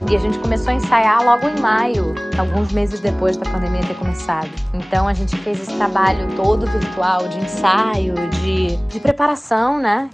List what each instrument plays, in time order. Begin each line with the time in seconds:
0.03 felt piano G#3 B3
0.07 sub bass G#1, felt piano D#4, clean electric guitar B4, kick, closed hi-hat, tambourine
0.12 felt piano F#4
0.30 snare
0.44 sub bass G#1, kick, closed hi-hat, tambourine
0.65 sub bass B1, clean electric guitar B4, tambourine, triangle
0.82 snare, closed hi-hat, tambourine
1.03 closed hi-hat, triangle
1.19 clean electric guitar G#4, closed hi-hat, tambourine
1.41 snare, tambourine
1.54 felt piano G#3 B3, closed hi-hat, tambourine
1.59 felt piano D#4 F#4
1.78 closed hi-hat
1.94 kick, closed hi-hat, tambourine
2.17 clean electric guitar C#5, tambourine
2.32 sub bass D#2, snare, closed hi-hat, tambourine
2.54 snare
2.69 sub bass G#1, closed hi-hat, tambourine
2.91 closed hi-hat, tambourine, triangle
3.05 felt piano A3 C#4 E4, kick, closed hi-hat, tambourine
3.09 felt piano F#4
3.28 closed hi-hat
3.44 sub bass F#1, clean electric guitar G#4, closed hi-hat, tambourine
3.66 sub bass A1, tambourine, triangle
3.82 snare, closed hi-hat, tambourine
4.03 clean electric guitar F#4, kick, triangle
4.19 closed hi-hat, tambourine
4.41 snare, tambourine
4.57 sub bass F#1, closed hi-hat, tambourine
4.80 snare
4.95 sub bass A1, kick, closed hi-hat, tambourine
5.15 sub bass A1, closed hi-hat, tambourine, triangle
5.32 snare, closed hi-hat, tambourine
5.54 snare
5.67 felt piano A3 C#4 E4, open hi-hat, tambourine
5.72 felt piano F#4
5.92 tambourine
6.03 felt piano G#3 B3, kick, closed hi-hat, tambourine
6.07 sub bass G#1, felt piano D#4, clean electric guitar G#4
6.12 felt piano F#4
6.29 snare
6.44 sub bass G#1, kick, closed hi-hat, tambourine
6.65 sub bass B1, clean electric guitar G#4, tambourine, triangle
6.81 snare, closed hi-hat, tambourine
7.03 closed hi-hat, triangle
7.19 clean electric guitar D#4, closed hi-hat, tambourine
7.40 snare, tambourine
7.53 felt piano G#3 B3
7.57 felt piano D#4, closed hi-hat, tambourine
7.61 felt piano F#4
7.78 closed hi-hat
7.93 kick, closed hi-hat, tambourine
8.16 clean electric guitar G#4, tambourine
8.32 sub bass D#2, snare, closed hi-hat, tambourine
8.54 snare
8.69 sub bass G#1, closed hi-hat, tambourine
8.91 closed hi-hat, tambourine, triangle
9.04 felt piano A3 C#4 E4, kick, closed hi-hat, tambourine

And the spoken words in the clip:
e a gente começou a ensaiar logo em maio alguns meses depois da pandemia ter começado. Então a gente fez esse trabalho todo virtual de ensaio, de, de preparação, né?